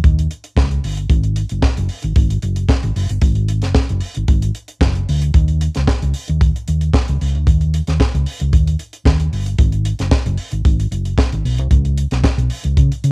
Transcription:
0.04 D#2, kick, closed hi-hat
0.19 closed hi-hat
0.31 closed hi-hat
0.44 closed hi-hat
0.56 C#2, kick, snare
0.71 closed hi-hat
0.84 G1, open hi-hat
0.97 closed hi-hat
1.10 G#1, kick, closed hi-hat
1.24 closed hi-hat
1.36 closed hi-hat
1.49 F#1, closed hi-hat
1.63 kick, snare
1.77 F#1, closed hi-hat
1.89 open hi-hat
2.03 G#1, closed hi-hat
2.16 G#1, kick, closed hi-hat
2.30 closed hi-hat
2.42 F#1, closed hi-hat
2.56 closed hi-hat
2.69 kick, snare
2.83 G#1, closed hi-hat
2.96 F#1, open hi-hat
3.09 G1, closed hi-hat
3.22 G#1, kick, closed hi-hat
3.35 closed hi-hat
3.49 closed hi-hat
3.62 F#1, snare, closed hi-hat
3.75 kick, snare
3.89 F#1, closed hi-hat
4.01 open hi-hat
4.15 G#1, closed hi-hat
4.28 G#1, kick, closed hi-hat
4.42 closed hi-hat
4.55 closed hi-hat
4.68 closed hi-hat
4.81 F#1, kick, snare
4.95 closed hi-hat
5.09 D2, open hi-hat
5.22 closed hi-hat
5.34 D#2, kick, closed hi-hat
5.48 closed hi-hat
5.61 closed hi-hat
5.75 C#2, snare, closed hi-hat
5.87 kick, snare
6.02 C#2, closed hi-hat
6.14 open hi-hat
6.28 D#2, closed hi-hat
6.41 kick, closed hi-hat
6.56 closed hi-hat
6.68 D#2, closed hi-hat
6.81 closed hi-hat
6.93 kick, snare
7.08 C#2, closed hi-hat
7.21 C#2, open hi-hat
7.35 D2, closed hi-hat
7.47 D#2, kick, closed hi-hat
7.61 closed hi-hat
7.74 closed hi-hat
7.87 D#2, snare, closed hi-hat
8.00 kick, snare
8.15 C#2, closed hi-hat
8.26 open hi-hat
8.40 C#2, closed hi-hat
8.53 D#2, kick, closed hi-hat
8.68 closed hi-hat
8.79 closed hi-hat
8.93 closed hi-hat
9.06 D#2, kick, snare
9.20 closed hi-hat
9.33 G1, open hi-hat
9.46 closed hi-hat
9.58 G#1, kick, closed hi-hat
9.72 closed hi-hat
9.85 closed hi-hat
9.99 F#1, snare, closed hi-hat
10.11 kick, snare
10.26 F#1, closed hi-hat
10.38 open hi-hat
10.52 G#1, closed hi-hat
10.65 G#1, kick, closed hi-hat
10.80 closed hi-hat
10.91 F#1, closed hi-hat
11.05 closed hi-hat
11.18 kick, snare
11.32 G#1, closed hi-hat
11.45 B1, open hi-hat
11.58 C2, closed hi-hat
11.71 C#2, kick, closed hi-hat
11.85 closed hi-hat
11.97 closed hi-hat
12.11 B1, snare, closed hi-hat
12.24 kick, snare
12.38 B1, closed hi-hat
12.50 open hi-hat
12.64 C#2, closed hi-hat
12.77 C#3, kick, closed hi-hat
12.92 closed hi-hat
13.04 C#3, closed hi-hat

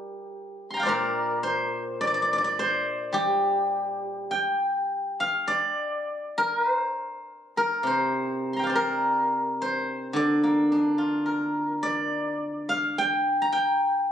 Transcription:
Already playing: G3 G4 A#4 C5
0.70 A#5 C6
0.76 F5 G5
0.83 A#2 C5 D5
0.89 A#4
1.43 C5
2.01 D5
2.07 D5
2.14 D5
2.22 D5
2.33 D5
2.38 D5
2.44 D5
2.59 C5
3.13 G3 G4
4.31 G5
5.20 F5
5.48 D5
6.38 A#4
6.59 B4
6.72 C5
7.57 A#4
7.83 C3 C5
8.53 A#5 C6
8.59 G5
8.64 D5 F5
8.69 C5
8.75 A#4
9.62 C5
10.13 D3 D5
10.43 A#3
10.72 D4 D#5
10.89 D5
10.98 F4
11.05 D#5
11.21 D5
11.26 A#4
11.83 D5
12.69 F5
12.98 G5
13.42 A#5
13.52 G5

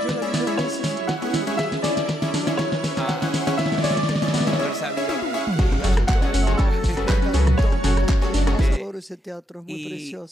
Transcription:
Already playing: E4 D5 E5 E6, riser
0.09 G#3, kick, snare, closed hi-hat, shekere
0.22 G#3 C#4 E4 G#4 C#5 E5, closed hi-hat, shekere
0.34 F#1 B3, snare, open hi-hat, shekere
0.47 G#3 C#4 E4 G#4 C#5 E5, closed hi-hat, shekere
0.57 C#4 E4 G#4 C#5 E5, kick, snare, closed hi-hat, shekere
0.72 G#3, open hi-hat, shekere
0.84 G#3 C#4 E4 G#4 C#5 E5, kick, snare, open hi-hat, shekere
0.97 closed hi-hat, shekere
1.07 G#3 F#5, kick, snare, closed hi-hat, shekere
1.22 B3 C#4 E4 G#4 C#5 F#5, closed hi-hat, shekere
1.34 G#3, snare, open hi-hat, shekere
1.47 G#3 C#4 E4 G#4 C#5 E5, closed hi-hat, shekere
1.57 C#4 E4 G#4 C#5 E5, kick, snare, closed hi-hat, shekere
1.72 C#4, snare, closed hi-hat, shekere
1.82 C#4 E4 G#4 C#5 D5 G#5, snare, open hi-hat, shekere
1.97 snare, closed hi-hat, shekere
2.08 C#4, kick, snare, closed hi-hat, shekere
2.22 C#4 E4 G#4 C#5 E5, snare, closed hi-hat, shekere
2.34 D4, snare, open hi-hat, shekere
2.47 C#4 E4 G#4 C#5 E5, snare, closed hi-hat, shekere
2.57 C#4 E4 G#4 C#5 E5, kick, snare, closed hi-hat, shekere
2.72 C#4, snare, shekere
2.84 C#4 E4 G#4 C#5 E5, kick, snare, open hi-hat, shekere
2.97 snare, closed hi-hat, shekere
3.07 C#4 F#5, kick, snare, closed hi-hat, shekere
3.22 C#4 E4 G#4 C#5 F#5, snare, closed hi-hat, shekere
3.34 C#4, snare, open hi-hat, shekere
3.47 C#4 E4 G#4 C#5 E5, snare, closed hi-hat, shekere
3.57 C#4 E4 G#4 C#5 E5, kick, snare, closed hi-hat, shekere
3.66 snare
3.72 G#3, snare, closed hi-hat, shekere
3.78 snare
3.82 G#3 C#4 E4 G#4 C#5 D5 G#5, snare, open hi-hat, shekere
3.91 snare
3.97 snare, closed hi-hat, shekere
4.03 snare
4.09 G#3, kick, snare, closed hi-hat, shekere
4.16 snare
4.22 G#3 C#4 E4 G#4 C#5 E5, snare, closed hi-hat, shekere
4.28 snare
4.34 B3, snare, open hi-hat, shekere
4.41 snare
4.47 G#3 C#4 E4 G#4 C#5 E5, snare, closed hi-hat, shekere
4.53 snare
4.59 C#4 E4 G#4 C#5 E5
4.97 C#4 E4 G#4 C#5 E5
5.09 C#4 E4 G#4 C#5 E5, high tom
5.22 high tom
5.34 C#4 E4 G#4 C#5 E5
5.47 mid tom
5.59 F#3 A3 C#4 F#4 G#4 A4 C#5, kick, closed hi-hat, crash, impact, shekere
5.72 F#3, cross-stick, closed hi-hat, high conga, shekere
5.84 F#1 F#3 C#4 F#4 G#4 A4 F#5, open hi-hat, shekere
5.97 cross-stick, closed hi-hat, shekere
6.07 F#3 F#5, kick, clap, closed hi-hat, shekere
6.22 F#3 C#4 F#4 G#4 A4 C#5, closed hi-hat, high conga, shekere
6.34 F#1 C#4, open hi-hat, shekere
6.47 F#3 C#4 F#4 G#4 A4 C#5, cross-stick, closed hi-hat, shekere
6.57 C#4 F#4 G#4 A4 C#5, kick, closed hi-hat, high conga, shekere
6.72 F#3, shekere
6.84 F#1 F#3, kick, open hi-hat, shekere
6.97 C#4 F#4 G#4 A4 B4, cross-stick, closed hi-hat, high conga, shekere
7.07 F#3 C#4 F#4 G#4 A4 B4 C#5, kick, clap, closed hi-hat, shekere
7.22 C#4, closed hi-hat, shekere
7.34 C#2 F#3 C#4 F#4 G#4 A4 C#5, open hi-hat, high conga, shekere
7.47 F#3, cross-stick, closed hi-hat, mid tom, shekere
7.57 C#4 F#4 G#4 A4 C#5, kick, closed hi-hat, shekere
7.72 C#4, cross-stick, closed hi-hat, high conga, shekere
7.84 F#1 C#4 F#4 G#4 A4 F#5, cross-stick, mid tom, open hi-hat, shekere
7.97 cross-stick, closed hi-hat, shekere
8.09 C#4, kick, clap, closed hi-hat, shekere
8.21 C#4 F#4 G#4 A4 C#5, clap, closed hi-hat, high conga, shekere
8.34 F#1 D4, open hi-hat, shekere
8.47 C#4 F#4 G#4 A4 C#5, cross-stick, closed hi-hat, shekere
8.59 C#4 E4 F#4 G#4 A4 C#5, kick, closed hi-hat, high conga, shekere
8.72 C#4, open hi-hat, shekere

